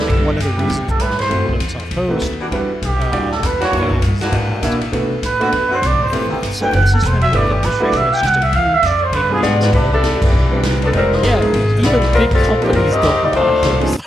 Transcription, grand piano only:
0.09 0.26 G3 soft
0.09 0.27 B3 soft
0.09 0.27 D4 soft
0.09 0.27 E4 soft
0.09 0.27 A4 soft
0.58 0.69 G3 medium
0.58 0.69 B3 medium
0.58 0.69 D4 medium
0.58 0.69 E4 medium
0.58 0.70 G4 medium
1.29 1.47 A3 medium
1.29 1.47 C4 soft
1.29 1.47 E4 soft
1.29 1.48 F#4 soft
1.29 1.48 C5 medium
2.08 2.19 A3 medium
2.08 2.20 C4 soft
2.08 2.20 D#4 soft
2.08 2.20 F#4 medium
2.08 2.20 B4 medium
2.51 2.68 G3 medium
2.51 2.68 D4 soft
2.51 2.68 E4 soft
2.51 2.69 F#4 soft
2.51 2.69 B4 medium
3.11 3.28 G3 medium
3.11 3.28 D4 medium
3.11 3.29 E4 medium
3.11 3.29 F#4 soft
3.11 3.29 D5 medium
3.72 3.89 A#3 soft
3.72 3.89 D4 soft
3.72 3.89 E4 soft
3.72 3.89 F#4 soft
3.72 3.90 C#5 medium
4.62 4.79 A#3 medium
4.62 4.79 D4 soft
4.62 4.79 E4 medium
4.62 4.79 F#4 medium
4.62 4.80 E5 medium
4.92 5.09 A3 medium
4.92 5.09 B3 soft
4.92 5.09 D4 soft
4.92 5.10 F#4 soft
4.92 5.10 B4 medium
5.40 5.51 A3 medium
5.40 5.51 B3 medium
5.40 5.51 D4 medium
5.40 5.51 F#4 medium
5.40 5.52 B4 medium
6.12 6.29 A3 soft
6.12 6.29 C4 soft
6.12 6.29 E4 soft
6.12 6.30 G4 soft
6.12 6.30 B4 soft
6.61 6.71 A3 medium
6.61 6.72 D4 soft
6.61 6.72 E4 soft
6.61 6.72 F#4 medium
6.61 6.72 B4 medium
7.32 7.49 A3 medium
7.32 7.49 D4 medium
7.32 7.50 E4 soft
7.32 7.50 G4 soft
7.32 7.50 B4 medium
7.80 7.91 A3 medium
7.80 7.91 D4 medium
7.80 7.91 E4 medium
7.80 7.92 G4 medium
7.80 7.92 B4 medium
9.30 9.70 G3 medium
9.30 9.70 B3 medium
9.30 9.70 D4 medium
9.30 9.70 F4 medium
9.30 9.71 G#4 medium
10.51 10.90 G3 medium
10.51 10.90 C4 soft
10.51 10.91 D4 medium
10.51 10.91 E4 soft
10.51 10.91 B4 medium
10.92 11.09 G#3 medium
10.92 11.09 C4 soft
10.92 11.09 D#4 soft
10.92 11.10 F4 soft
10.92 11.10 C5 medium
11.41 11.51 G#3 medium
11.41 11.51 B3 medium
11.41 11.51 D4 soft
11.41 11.52 E4 soft
11.41 11.52 A#4 medium
12.61 12.71 F3 medium
12.61 12.71 A#3 medium
12.61 12.72 C4 medium
12.61 12.72 D#4 medium
12.61 12.72 G4 medium
13.80 13.91 F3 medium
13.80 13.91 B3 medium
13.80 13.91 C#4 medium
13.80 13.92 D#4 medium
13.80 13.92 G#4 medium

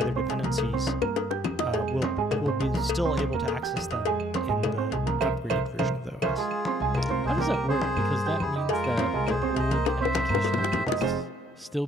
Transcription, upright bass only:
0.00 0.26 C2 loud
0.29 0.96 C2 loud
1.02 1.42 G2 medium
1.45 2.12 F2 medium
2.17 2.57 G#2 loud
2.60 3.27 C2 loud
3.32 3.73 E2 medium
3.76 4.43 F2 loud
4.48 4.89 G#2 medium
4.91 5.19 C2 loud
5.21 5.32 C2 loud
5.50 5.61 C2 loud
5.79 5.90 C2 loud
6.22 6.34 C2 medium
6.80 7.21 C2 loud
7.24 7.91 C2 medium
7.96 8.37 G2 loud
8.40 9.07 F2 loud
9.13 9.53 C2 loud
9.56 10.23 C2 medium
10.29 10.70 G2 loud
10.72 10.98 F2 loud
11.01 11.14 F1 loud

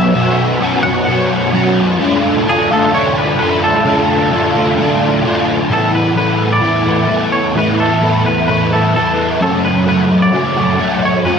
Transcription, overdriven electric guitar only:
0.00 0.13 F#3 medium
0.00 0.14 B3 medium
0.00 0.15 C#4 medium
0.00 0.15 F#4 medium
0.14 0.84 B2 medium
0.14 0.59 F#3 loud
0.14 0.60 B3 loud
0.14 0.61 C#4 loud
0.14 0.61 F#4 loud
0.61 1.06 F#3 medium
0.61 0.86 B3 medium
0.61 0.85 C#4 medium
0.61 0.84 F#4 medium
0.85 1.07 B3 medium
0.85 1.08 C#4 medium
0.85 1.09 F#4 medium
1.07 1.77 B2 medium
1.07 1.52 F#3 loud
1.07 1.52 B3 medium
1.07 1.54 C#4 medium
1.07 1.55 F#4 loud
1.53 1.98 F#3 medium
1.53 1.99 B3 medium
1.53 1.99 C#4 medium
1.53 2.00 F#4 medium
2.00 2.46 D3 loud
2.00 2.47 A3 loud
2.00 2.48 D4 loud
2.00 2.49 F4 loud
2.47 2.92 D3 medium
2.47 2.72 A3 medium
2.47 2.71 D4 medium
2.47 2.69 F4 medium
2.70 2.93 A3 medium
2.70 2.93 D4 medium
2.70 2.94 F4 medium
2.92 3.37 D3 medium
2.92 3.39 A3 medium
2.92 3.40 D4 medium
2.92 3.40 F4 medium
3.38 3.84 D3 medium
3.38 3.84 A3 medium
3.38 3.85 D4 medium
3.38 3.86 F4 medium
3.85 4.30 D3 medium
3.85 4.31 A3 loud
3.85 4.32 D4 medium
3.85 4.33 F4 loud
4.31 4.76 D3 medium
4.31 4.56 A3 medium
4.31 4.54 D4 medium
4.31 4.53 F4 medium
4.54 4.78 A3 medium
4.54 4.78 D4 medium
4.54 4.79 F4 medium
4.78 5.22 D3 medium
4.78 5.23 A3 medium
4.78 5.25 D4 medium
4.78 5.25 F4 medium
5.23 5.68 D3 medium
5.23 5.69 A3 medium
5.23 5.69 D4 medium
5.23 5.70 F4 medium
5.69 6.61 A2 medium
5.69 6.14 E3 medium
5.69 6.15 A3 medium
5.69 6.17 B3 loud
5.69 6.17 E4 medium
6.15 6.61 E3 medium
6.15 6.62 A3 medium
6.15 6.62 B3 medium
6.15 6.62 E4 medium
6.61 7.08 A2 medium
6.61 7.07 E3 medium
6.61 6.88 A3 medium
6.61 6.86 B3 medium
6.61 6.84 E4 medium
6.86 7.09 A3 medium
6.86 7.09 B3 medium
6.86 7.10 E4 medium
7.08 7.54 E3 medium
7.08 7.56 A3 medium
7.08 7.55 B3 medium
7.08 7.56 E4 medium
7.55 8.24 A2 medium
7.55 8.00 E3 medium
7.55 8.02 A3 loud
7.55 8.02 B3 loud
7.55 8.02 E4 loud
8.01 8.48 E3 medium
8.01 8.49 A3 medium
8.01 8.48 B3 medium
8.01 8.49 E4 medium
8.48 8.94 A2 medium
8.48 8.94 E3 medium
8.48 8.74 A3 loud
8.48 8.72 B3 medium
8.48 8.70 E4 medium
8.72 8.96 A3 medium
8.72 8.96 B3 medium
8.72 8.97 E4 medium
8.95 9.39 E3 medium
8.95 9.41 A3 medium
8.95 9.40 B3 medium
8.95 9.40 E4 medium
9.40 10.32 F#2 medium
9.40 10.09 C#3 medium
9.40 9.85 F#3 medium
9.40 9.86 A3 medium
9.40 9.88 C#4 loud
9.40 9.88 F#4 medium
9.85 10.33 F#3 medium
9.85 10.33 A3 medium
9.85 10.34 C#4 medium
9.85 10.34 F#4 medium
10.32 10.78 F#2 medium
10.32 10.79 C#3 medium
10.32 10.59 F#3 medium
10.32 10.57 A3 medium
10.32 10.57 C#4 medium
10.32 10.56 F#4 medium
10.56 10.78 F#3 medium
10.56 10.78 A3 medium
10.56 10.79 C#4 medium
10.56 10.81 F#4 medium
10.78 11.25 F#3 medium
10.78 11.24 A3 medium
10.78 11.26 C#4 medium
10.78 11.26 F#4 medium
11.24 11.38 F#2 medium
11.24 11.38 C#3 medium
11.24 11.38 F#3 medium
11.24 11.38 A3 medium
11.24 11.38 C#4 loud
11.24 11.38 F#4 loud

